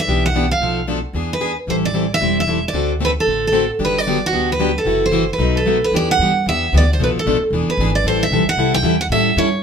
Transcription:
0.00 steel-string acoustic guitar E5
0.07 upright bass B1, steel-string acoustic guitar E3 B3 D4 G4
0.26 steel-string acoustic guitar F#5
0.35 steel-string acoustic guitar E3 B3 D4 G4
0.51 steel-string acoustic guitar F5
0.60 upright bass B1, steel-string acoustic guitar B2 F3 A3 D4 A4
0.87 steel-string acoustic guitar B2 F3 A3 D4 A4
1.13 upright bass E2, steel-string acoustic guitar E3 B3 D4 G#4
1.33 steel-string acoustic guitar B4
1.40 steel-string acoustic guitar E3 B3 D4 G#4
1.67 upright bass A1, steel-string acoustic guitar E3 G3 C4 E4 A4 C5
1.85 steel-string acoustic guitar D5
1.93 steel-string acoustic guitar E3 G3 C4 E4 A4
2.14 steel-string acoustic guitar E5
2.20 upright bass E1, steel-string acoustic guitar E3 G3 C4 E4 A4
2.40 steel-string acoustic guitar E5
2.47 steel-string acoustic guitar E3 G3 C4 E4 A4
2.68 steel-string acoustic guitar D5
2.73 upright bass D2, steel-string acoustic guitar D3 A3 C4 F#4 A4
3.00 steel-string acoustic guitar D3 A3 C4 F#4 A4
3.05 steel-string acoustic guitar B4
3.20 steel-string acoustic guitar A4
3.26 upright bass A1, steel-string acoustic guitar D3 A3 C4 F#4 A4
3.47 steel-string acoustic guitar A4
3.52 steel-string acoustic guitar D3 A3 C4 F#4 A4
3.79 upright bass G1, steel-string acoustic guitar D3 F#3 B3 D4 G4
3.85 steel-string acoustic guitar B4
3.98 steel-string acoustic guitar D5
4.07 steel-string acoustic guitar D3 F#3 B3 D4 G4
4.26 steel-string acoustic guitar F#4
4.32 upright bass D2, steel-string acoustic guitar D3 F#3 B3 D4 G4
4.52 steel-string acoustic guitar B4
4.59 steel-string acoustic guitar D3 F#3 B3 D4 G4
4.78 steel-string acoustic guitar A4
4.85 upright bass F#1, steel-string acoustic guitar C3 E3 A3 E4 F#4
5.06 steel-string acoustic guitar C5
5.11 steel-string acoustic guitar C3 E3 A3 E4 F#4
5.33 steel-string acoustic guitar B4
5.38 upright bass B1, steel-string acoustic guitar B2 F#3 A3 D#4 F#4
5.57 steel-string acoustic guitar A4
5.66 steel-string acoustic guitar B2 F#3 A3 D#4 F#4
5.84 steel-string acoustic guitar B4
5.91 upright bass E2, steel-string acoustic guitar E3 B3 D4 G4
5.96 steel-string acoustic guitar D5
6.11 steel-string acoustic guitar F#5
6.19 upright bass G2, steel-string acoustic guitar E3 B3 D4 G4
6.46 upright bass E2, steel-string acoustic guitar E3 B3 D4 G4 E5
6.73 upright bass D2, steel-string acoustic guitar E3 B3 D4 G4
6.77 steel-string acoustic guitar D5
6.93 steel-string acoustic guitar C5
6.99 upright bass B1, steel-string acoustic guitar B2 F3 A3 D4 A4
7.04 steel-string acoustic guitar B4
7.14 muted upright bass stroke
7.19 steel-string acoustic guitar A4
7.26 upright bass A1, steel-string acoustic guitar B2 F3 A3 D4 A4
7.50 upright bass E1, steel-string acoustic guitar E3 B3 D4 G#4
7.67 steel-string acoustic guitar B4, muted upright bass stroke
7.77 upright bass G#1, steel-string acoustic guitar E3 B3 D4 G#4
7.95 steel-string acoustic guitar D5
8.04 upright bass A1, steel-string acoustic guitar E3 G3 C4 E4 A4 C5
8.23 steel-string acoustic guitar E5
8.31 upright bass B1, steel-string acoustic guitar E3 G3 C4 E4 A4
8.45 steel-string acoustic guitar F#5, muted upright bass stroke
8.56 upright bass C2, steel-string acoustic guitar E3 G3 C4 E4 A4
8.74 steel-string acoustic guitar G5
8.82 upright bass E2, steel-string acoustic guitar E3 G3 C4 E4 A4
9.01 steel-string acoustic guitar F#5
9.09 upright bass A2, steel-string acoustic guitar E3 G3 C#4 E4 A4 E5
9.36 upright bass G2, steel-string acoustic guitar E3 G3 C#4 E4 A4 C#5

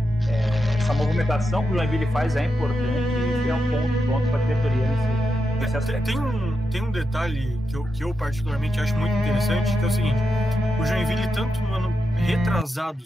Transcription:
Already playing: synth drone A1 A2
0.03 cello G#3
1.60 cello A3
2.13 cello B3
4.23 cello A3
8.49 cello G#3
10.07 cello A3
10.60 cello A3
12.15 cello F3

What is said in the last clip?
é, essa movimentação que o Joinville faz é importante e é o ponto, ponto para a diretoria nesse, nesse é, aspecto. Tem um, tem um detalhe que eu, que eu particularmente acho muito interessante, que é o seguinte, o Joinville, tanto no ano retrasado,